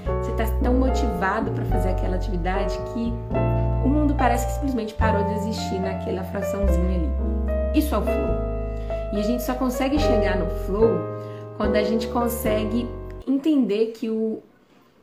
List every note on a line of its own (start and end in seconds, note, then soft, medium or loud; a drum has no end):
0.05 1.10 B1 medium
0.05 1.42 F#4 medium
0.05 0.88 A4 medium
0.05 0.90 C#5 medium
0.61 3.29 A3 soft
0.61 1.39 C#4 soft
0.61 3.33 D#4 soft
0.61 3.33 B4 soft
0.88 2.48 G#4 medium
0.88 1.72 A4 medium
0.88 1.65 F5 medium
1.14 1.39 C#2 medium
1.41 1.67 A#1 medium
1.41 3.32 C#4 soft
1.41 2.54 F#4 soft
1.68 2.74 F#1 medium
1.68 2.54 F#5 medium
1.74 2.54 A4 soft
1.74 2.52 D#5 soft
2.54 3.31 F#4 soft
2.54 3.31 A4 soft
2.54 3.30 D#5 medium
2.78 3.03 G#1 medium
3.05 3.31 A1 medium
3.30 4.67 A#1 medium
3.30 6.61 A3 soft
3.30 6.62 C4 soft
3.30 5.52 D4 soft
3.35 6.64 F4 soft
3.35 4.95 A4 medium
3.35 4.19 C5 medium
3.35 4.12 E5 medium
4.19 5.02 C5 medium
4.19 5.02 D5 medium
4.19 4.95 G5 medium
4.72 muted upright bass stroke soft
4.99 6.59 F2 medium
4.99 5.52 A5 medium
5.03 6.61 C5 medium
5.03 6.41 D5 medium
5.53 6.62 D4 soft
5.58 5.80 F5 medium
5.83 6.34 E5 medium
6.42 6.63 D5 medium
6.62 8.24 C2 medium
6.68 7.22 E4 medium
6.68 7.44 C5 medium
7.18 9.94 G#3 soft
7.18 7.99 A#3 soft
7.24 9.97 E4 soft
7.48 8.00 D#5 medium
8.01 9.95 A#3 soft
8.01 9.96 C4 soft
8.07 9.68 G#4 medium
8.07 9.68 A#4 medium
8.07 8.89 E5 medium
8.27 9.90 G#1 medium
8.90 9.12 E5 medium
9.15 9.72 D#5 medium
9.74 9.96 C#5 medium
9.95 10.75 F1 medium
9.95 11.61 G#3 soft
9.95 10.81 D#4 soft
9.95 11.62 A#4 soft
9.95 11.62 G5 medium
10.02 11.61 G4 medium
10.02 10.81 G#4 medium
10.02 10.84 D#5 medium
10.79 11.58 A2 medium
10.79 11.60 D#4 medium
10.79 11.60 G#4 medium
10.79 11.66 C5 medium
11.63 12.41 D2 medium
11.63 13.22 A3 soft
11.63 13.22 C4 soft
11.63 12.47 D#4 soft
11.63 12.46 F#4 soft
11.63 12.16 B4 medium
12.21 12.44 C5 medium
12.44 13.22 F#1 medium
12.44 13.22 D#4 soft
12.44 13.22 F#4 soft
12.44 13.22 C5 medium